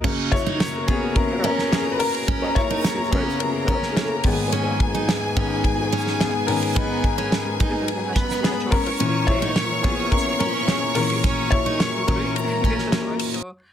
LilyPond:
<<
  \new Staff \with { instrumentName = "Violin section" } { \time 4/4 \key fis \mixolydian \tempo 4 = 107 <ais' ais''>1~ | <ais' ais''>2.~ <ais' ais''>8 <gis' gis''>8~ | <gis' gis''>1~ | <gis' gis''>2~ <gis' gis''>8 <b' b''>4 <cis'' cis'''>8~ |
<cis'' cis'''>1~ | <cis'' cis'''>2 <ais' ais''>4. r8 | }
  \new Staff \with { instrumentName = "Glass harmonica" } { \time 4/4 \key fis \mixolydian << { <ais cis''>1~ | <ais cis''>2.~ <ais cis''>8 <gis b'>8~ | <gis b'>1~ | <gis b'>2.~ <gis b'>8 <ais cis''>8~ |
<ais cis''>1~ | <ais cis''>1 | } \\ { fis'1 | gis'2.~ gis'8 dis'8~ | dis'2.~ dis'8 cis'8~ | cis'2.~ cis'8 e'8~ |
e'2.~ e'8 fis'8~ | fis'1 | } >> }
  \new Staff \with { instrumentName = "Steel-string acoustic guitar" } { \time 4/4 \key fis \mixolydian cis'8 r16 dis'16 r8 cis'8 r8 cis'8. r8. | cis'8 r16 dis'16 r8 cis'8 r8 cis'8. r8. | cis'8 r16 dis'16 r8 cis'8 r8 cis'8. r8. | b8 r16 cis'16 r8 dis'8 r8 b8. r8. |
cis'8 r16 dis'16 r8 cis'8 r8 cis'8. r8. | cis'8 r16 dis'16 r8 cis'8 r8 cis'8. r8. | }
  \new Staff \with { instrumentName = "Upright piano" } { \time 4/4 \key fis \mixolydian << { r8 cis''4 gis'8 ais'8 ais'8 gis'16. b'32 ais'8~ | ais'8 cis''4 gis'8 ais'8 ais'4 r8 | r2. gis'8 ais'8 | b'2. gis'8 ais'8~ |
ais'8 cis''4 gis'8 ais'8 ais'8 gis'8 ais'8~ | ais'8 cis''4 ais'4. r4 | } \\ { r8 e'4 b8 cis'8 cis'8 cis'8 cis'8~ | cis'8 e'4 b8 cis'8 cis'4 r8 | r2. b8 cis'8 | dis'2. b8 cis'8~ |
cis'8 e'4 b8 cis'8 cis'8 cis'8 r8 | r8 e'4 r2 r8 | } >> }
  \new Staff \with { instrumentName = "Upright piano" } { \clef bass \time 4/4 \key fis \mixolydian <fis, cis ais>8 r2. r8 | r4. <fis, cis ais>8 r4. <gis, dis b>8~ | <gis, dis b>4 r8 <gis, dis b>8 r4. <gis, dis b>8~ | <gis, dis b>2.~ <gis, dis b>8 r8 |
<ais, e cis'>4. r2 <ais, e cis'>8~ | <ais, e cis'>4 r8 <ais, e cis'>8 r2 | }
  \new DrumStaff \with { instrumentName = "Drums" } \drummode { \time 4/4 <cymc bd>8 <bd cymr>8 <cymr sn>8 <bd cymr>8 <bd cymr>8 cymr16 sn16 <cymr sn>8 <hho cymr>16 cymr16 | <bd cymr>8 <bd cymr>16 cymr16 <cymr sn>8 <bd cymr>8 cymr8 <bd cymr>16 sn16 <cymr sn>8 <hho bd cymr>8 | <hhp cymr>8 <bd cymr>8 <cymr sn>8 <bd cymr>8 <bd cymr>8 cymr16 sn16 <cymr sn>8 <hho cymr>16 cymr16 | <hhp bd cymr>8 <bd cymr>16 cymr16 <cymr sn>8 <bd cymr>8 cymr8 <bd cymr>16 sn16 <cymr sn>8 <hho bd cymr>16 cymr16 |
<hhp cymr>8 <bd cymr>16 cymr16 <cymr sn>8 <bd cymr>8 <bd cymr>8 cymr8 <cymr sn>8 <hho cymr>16 cymr16 | <bd cymr>8 <bd cymr>16 cymr16 <cymr sn>8 <bd cymr>8 cymr8 <bd cymr>16 sn16 <cymr sn>8 <hho cymr>16 cymr16 | }
>>